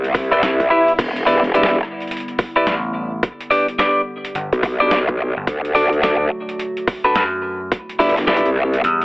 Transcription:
0.00 0.69 C2 loud
0.00 0.96 C3 medium
0.00 5.43 G3 medium
0.00 5.43 B3 medium
0.00 0.96 E4 medium
0.00 swell medium
0.04 closed hi-hat soft
0.15 kick loud
0.15 open hi-hat medium
0.31 0.41 E4 medium
0.31 0.41 G4 medium
0.31 0.41 B4 medium
0.31 0.41 D5 loud
0.31 closed hi-hat soft
0.43 snare loud
0.43 closed hi-hat medium
0.60 kick medium
0.60 closed hi-hat soft
0.70 0.92 E4 medium
0.70 0.92 G4 medium
0.70 0.92 B4 medium
0.70 0.92 E5 loud
0.88 closed hi-hat soft
0.99 1.81 E1 loud
0.99 7.68 D3 medium
0.99 3.21 E4 medium
0.99 kick loud
0.99 closed hi-hat medium
0.99 crash medium
1.16 closed hi-hat medium
1.26 1.42 E4 medium
1.26 1.42 G4 medium
1.26 1.42 B4 medium
1.26 1.42 D5 medium
1.26 open hi-hat medium
1.44 closed hi-hat soft
1.54 1.76 E4 medium
1.54 1.76 G4 medium
1.54 1.76 B4 medium
1.54 1.76 D5 medium
1.54 closed hi-hat medium
1.63 snare loud
1.83 cross-stick soft
2.00 closed hi-hat soft
2.08 closed hi-hat soft
2.11 closed hi-hat medium
2.17 closed hi-hat soft
2.20 closed hi-hat soft
2.28 closed hi-hat soft
2.39 kick loud
2.39 open hi-hat medium
2.56 2.74 E4 medium
2.56 2.74 G4 medium
2.56 2.74 B4 medium
2.56 2.74 D5 loud
2.67 3.21 A1 medium
2.67 snare loud
2.67 closed hi-hat medium
3.23 5.45 G4 medium
3.23 kick loud
3.23 closed hi-hat medium
3.40 closed hi-hat medium
3.51 3.66 D4 medium
3.51 3.66 G4 medium
3.51 3.66 B4 medium
3.51 3.66 D5 medium
3.51 open hi-hat medium
3.68 closed hi-hat soft
3.78 4.01 D4 medium
3.78 4.01 G4 medium
3.78 4.01 B4 medium
3.78 4.01 D5 medium
3.78 snare loud
3.78 closed hi-hat medium
4.25 closed hi-hat medium
4.35 4.50 G1 medium
4.35 closed hi-hat medium
4.53 5.34 B1 medium
4.53 closed hi-hat soft
4.63 kick loud
4.63 open hi-hat medium
4.80 4.98 D4 medium
4.80 4.98 G4 medium
4.80 4.98 B4 medium
4.80 4.98 D5 loud
4.91 snare loud
4.91 closed hi-hat medium
5.09 kick medium
5.37 5.46 G1 medium
5.47 6.30 D2 loud
5.47 7.69 F#3 medium
5.47 7.69 A3 medium
5.47 7.69 F#4 medium
5.47 kick loud
5.47 closed hi-hat medium
5.65 closed hi-hat medium
5.75 5.90 D4 medium
5.75 5.90 F#4 medium
5.75 5.90 A4 medium
5.75 5.90 D5 medium
5.75 open hi-hat medium
5.93 closed hi-hat soft
6.03 6.25 D4 medium
6.03 6.25 F#4 medium
6.03 6.25 A4 medium
6.03 6.25 D5 medium
6.03 snare loud
6.03 closed hi-hat medium
6.49 closed hi-hat medium
6.59 closed hi-hat medium
6.77 closed hi-hat soft
6.88 kick loud
6.88 open hi-hat medium
7.04 7.22 D4 medium
7.04 7.22 F#4 medium
7.04 7.22 A4 medium
7.04 7.22 B4 loud
7.16 7.70 F#2 medium
7.16 snare loud
7.16 closed hi-hat medium
7.71 9.05 C3 medium
7.71 9.05 G3 medium
7.71 9.05 B3 medium
7.71 9.05 E4 medium
7.71 kick loud
7.71 closed hi-hat medium
7.89 closed hi-hat medium
7.99 8.42 G1 loud
7.99 8.15 E4 medium
7.99 8.15 G4 medium
7.99 8.15 B4 medium
7.99 8.15 D5 medium
7.99 open hi-hat medium
8.09 open hi-hat soft
8.17 snare soft
8.17 closed hi-hat soft
8.17 open hi-hat soft
8.27 8.49 E4 medium
8.27 8.49 G4 medium
8.27 8.49 B4 medium
8.27 8.49 D5 medium
8.27 snare loud
8.37 closed hi-hat medium
8.45 8.82 C2 loud
8.45 closed hi-hat soft
8.56 cross-stick soft
8.73 closed hi-hat medium
8.84 9.05 E2 medium
8.84 closed hi-hat medium
9.01 closed hi-hat soft

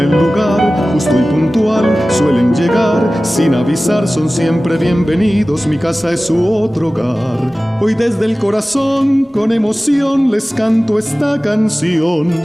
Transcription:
0.00 0.11 F#2 soft
0.00 0.19 F3 soft
0.00 0.19 B3 soft
0.00 0.18 C#4 soft
0.00 0.15 G#4 medium
0.00 0.19 A#4 medium
0.00 0.12 B4 medium
0.11 0.43 F#2 soft
0.11 0.60 B4 medium
0.46 0.74 F#3 soft
0.46 0.75 B3 soft
0.46 0.75 D4 soft
0.59 1.07 F#5 medium
0.77 1.06 F#3 soft
0.77 1.06 B3 soft
0.77 1.06 D4 soft
1.06 1.38 F#3 soft
1.06 1.38 B3 soft
1.06 1.38 D4 soft
1.06 1.83 D5 medium
1.41 1.72 F#3 soft
1.41 1.72 B3 soft
1.41 1.72 D4 soft
1.75 2.08 F#3 soft
1.75 2.08 B3 soft
1.75 2.08 D4 soft
1.83 2.11 C#5 medium
2.09 2.49 F#2 soft
2.09 2.69 B4 medium
2.51 2.88 F3 soft
2.51 2.88 B3 soft
2.51 2.88 C#4 soft
2.69 3.35 A#4 medium
2.93 3.33 F3 soft
2.93 3.33 B3 soft
2.93 3.33 C#4 soft
3.35 3.81 F3 soft
3.35 3.82 B3 soft
3.35 3.81 C#4 soft
3.35 4.82 G#4 soft
3.85 4.33 F3 soft
3.85 4.33 B3 soft
3.85 4.33 C#4 soft
4.37 4.79 F3 soft
4.37 4.80 B3 soft
4.37 4.80 C#4 soft
4.82 9.20 F#1 soft
4.82 9.19 C#2 soft
4.82 6.15 A#4 soft
6.14 10.50 F#4 soft
6.14 10.52 A#4 soft
6.14 10.54 C#5 soft

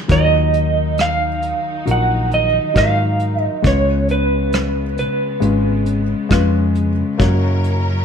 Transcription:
0.00 0.11 G#3 medium
0.00 0.11 C#4 medium
0.00 0.09 F4 medium
0.00 0.10 C#5 medium
0.08 3.60 D#2 medium
0.08 1.52 D#2 medium
0.08 3.60 D#3 medium
0.08 3.61 D#3 medium
0.08 1.28 F#3 medium
0.08 1.28 D#4 medium
0.08 3.61 D#4 medium
0.08 1.28 F4 medium
0.08 1.29 A#4 medium
0.08 1.01 D#5 medium
0.08 kick medium
0.08 closed hi-hat medium
0.54 closed hi-hat soft
0.98 1.84 F5 medium
0.98 cross-stick medium
0.98 closed hi-hat medium
1.42 closed hi-hat soft
1.85 2.58 A#1 medium
1.85 2.46 F3 soft
1.85 2.46 F#3 medium
1.85 2.46 D#4 medium
1.85 2.47 A#4 medium
1.85 closed hi-hat medium
1.91 2.34 F#5 medium
2.31 2.77 D#5 medium
2.31 closed hi-hat soft
2.74 3.47 G#2 medium
2.74 3.34 F#3 medium
2.74 3.35 D#4 medium
2.74 3.35 F4 medium
2.74 3.35 A#4 medium
2.74 3.43 F5 medium
2.74 kick medium
2.74 cross-stick medium
2.74 closed hi-hat medium
3.19 closed hi-hat soft
3.43 3.68 D#5 medium
3.62 7.15 C#2 medium
3.62 5.07 C#2 medium
3.62 7.15 C#3 medium
3.62 7.16 C#3 medium
3.62 4.83 G#3 medium
3.62 7.15 B3 medium
3.62 4.83 C#4 medium
3.62 4.83 F4 medium
3.62 4.83 B4 medium
3.62 kick medium
3.62 closed hi-hat medium
3.67 4.11 C#5 medium
4.09 4.95 B4 medium
4.09 closed hi-hat soft
4.53 cross-stick medium
4.53 closed hi-hat medium
4.98 6.72 B4 medium
4.98 closed hi-hat soft
5.40 6.13 G#1 medium
5.40 6.01 G#3 medium
5.40 6.01 C#4 medium
5.40 6.01 F4 medium
5.40 6.02 B4 medium
5.40 closed hi-hat medium
5.86 closed hi-hat soft
6.29 7.02 F2 medium
6.29 6.90 G#3 medium
6.29 6.90 C#4 medium
6.29 6.90 F4 medium
6.29 6.90 B4 medium
6.29 kick medium
6.29 cross-stick medium
6.29 closed hi-hat medium
6.75 closed hi-hat soft
7.18 8.04 F#1 medium
7.18 8.04 F#2 medium
7.18 8.04 F#3 medium
7.18 8.04 A#3 medium
7.18 8.04 C#4 medium
7.18 8.04 F#4 medium
7.18 8.04 A#4 medium
7.18 8.04 C#5 medium
7.18 kick medium
7.18 closed hi-hat medium
7.64 closed hi-hat soft

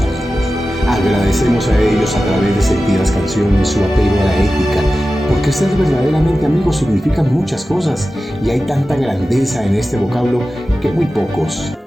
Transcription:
0.00 3.51 E1 medium
0.00 3.51 E2 medium
0.00 3.47 G3 medium
0.00 3.51 B3 medium
0.00 3.46 E4 medium
0.00 3.47 E4 medium
0.00 3.46 G4 medium
0.00 3.46 B4 medium
0.00 1.71 G5 medium
0.37 taiko medium
0.82 taiko medium
1.26 taiko medium
1.71 2.59 F#5 medium
1.71 taiko medium
2.16 taiko medium
2.61 3.20 E5 medium
2.61 taiko medium
3.06 taiko medium
3.50 6.85 D2 medium
3.50 6.89 D3 medium
3.50 6.75 A3 medium
3.50 6.85 D4 medium
3.50 6.80 F#4 medium
3.50 6.10 F#4 medium
3.50 6.09 D5 medium
3.50 5.26 A5 medium
3.50 taiko medium
3.95 taiko medium
4.40 taiko medium
4.85 taiko medium
5.29 6.18 F#5 medium
5.29 taiko medium
5.75 taiko medium
6.19 6.47 A4 soft
6.19 taiko medium
6.49 6.79 G4 soft
6.64 taiko medium
6.78 7.09 F#4 soft
7.08 7.15 G1 soft
7.08 7.15 G2 soft
7.08 8.85 A#3 soft
7.08 10.64 D4 soft
7.08 7.15 D4 soft
7.08 7.14 A#4 medium
7.08 8.85 G5 soft
7.08 taiko soft
7.24 7.30 G2 soft
7.24 7.30 D4 soft
7.24 7.31 D4 soft
7.39 7.45 G1 soft
7.39 7.45 G2 soft
7.39 7.46 D4 soft
7.39 7.46 G4 soft
7.53 7.60 G2 medium
7.53 7.61 D4 soft
7.53 7.61 A#4 soft
7.69 7.76 G1 soft
7.69 7.75 G2 soft
7.69 7.75 D4 soft
7.69 7.76 D4 soft
7.84 7.90 G2 soft
7.84 7.90 D4 soft
7.84 7.91 G4 soft
7.99 8.05 G1 medium
7.99 8.05 G2 medium
7.99 8.06 D4 soft
7.99 8.05 A#4 medium
8.14 8.20 G2 soft
8.14 8.20 D4 soft
8.14 8.21 D4 soft
8.28 8.35 G1 soft
8.28 8.35 G2 soft
8.28 8.35 D4 soft
8.28 8.35 G4 soft
8.44 8.50 G2 medium
8.44 8.50 D4 medium
8.44 8.50 A#4 medium
8.44 taiko soft
8.59 8.65 G1 soft
8.59 8.65 G2 soft
8.59 8.65 D4 soft
8.59 8.66 D4 soft
8.74 8.80 G2 soft
8.74 8.80 D4 soft
8.74 8.81 G4 soft
8.87 8.95 B1 medium
8.87 8.95 B2 medium
8.87 10.64 B3 soft
8.87 8.95 D4 medium
8.87 8.95 B4 medium
8.87 10.65 F#5 soft
9.04 9.10 B2 soft
9.04 9.10 D4 soft
9.04 9.11 D4 soft
9.18 9.25 B1 soft
9.18 9.25 B2 soft
9.18 9.25 D4 soft
9.18 9.26 F#4 soft
9.33 9.40 B2 medium
9.33 9.40 D4 soft
9.33 9.41 B4 soft
9.48 9.54 B1 soft
9.48 9.55 B2 soft
9.48 9.55 D4 soft
9.48 9.56 D4 soft
9.64 9.70 B2 soft
9.64 9.70 D4 soft
9.64 9.70 F#4 soft
9.78 9.84 B1 medium
9.78 9.84 B2 medium
9.78 9.85 D4 medium
9.78 9.86 B4 soft
9.93 10.00 B2 soft
9.93 10.01 D4 soft
10.08 10.14 B1 soft
10.08 10.14 B2 soft
10.08 10.16 D4 soft
10.08 10.16 F#4 soft
10.23 10.29 B2 medium
10.23 10.30 D4 medium
10.23 10.30 B4 medium
10.38 10.45 B1 soft
10.38 10.45 B2 soft
10.38 10.45 D4 medium
10.38 10.46 D4 medium
10.54 10.60 B2 soft
10.54 10.60 D4 medium
10.54 10.61 F#4 medium
10.68 10.74 G1 medium
10.68 10.75 G2 medium
10.68 11.75 A#3 medium
10.68 11.75 D4 medium
10.68 10.75 D4 medium
10.68 10.76 A#4 medium
10.68 11.75 G5 medium
10.68 taiko medium
10.84 10.90 G2 soft
10.84 10.90 D4 soft
10.98 11.04 G1 soft
10.98 11.04 G2 soft
10.98 11.05 D4 soft
10.98 11.05 G4 soft
11.14 11.20 G2 medium
11.14 11.20 D4 medium
11.14 11.20 A#4 medium
11.28 11.34 G1 soft
11.28 11.35 G2 soft
11.28 11.35 D4 soft
11.28 11.36 D4 medium
11.44 11.50 G2 soft
11.44 11.50 D4 soft
11.44 11.51 G4 soft
11.58 11.64 G1 medium
11.58 11.65 G2 medium
11.58 11.65 D4 medium
11.58 11.66 A#4 medium

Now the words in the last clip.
amigos. Agradecemos a ellos a través de sentidas canciones su apego a la ética, porque ser verdaderamente amigos significa muchas cosas y hay tanta grandeza en este vocablo que muy pocos